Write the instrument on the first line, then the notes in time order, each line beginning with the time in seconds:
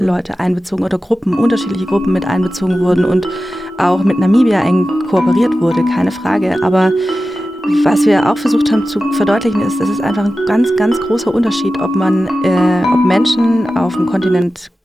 marimba
1.33 C#4
1.61 E4
1.88 C#4
2.16 C#4
2.43 E4
2.70 F#4
2.98 F#4
3.25 E4
3.53 E4
3.80 C#4
4.07 C#4
4.34 D#4
4.62 C#4
4.89 D#4
5.17 B3
5.44 D#4
5.71 B3
5.99 B3
6.27 D#4
6.54 F#4
6.82 F#4
7.09 E4
7.36 E4
7.64 D4
7.91 D4
8.19 E4
8.46 D4
8.73 E4
9.01 C#4
9.28 E4
9.55 C#4
9.83 C#4
10.10 E4
10.37 F#4
10.64 F#4
10.92 E4
11.19 E4
11.47 C#4
11.75 C#4
12.02 D#4
12.29 C#4
12.57 D#4
12.84 B3
13.11 D#4
13.39 B3
13.67 B3
13.94 D#4
14.22 F#4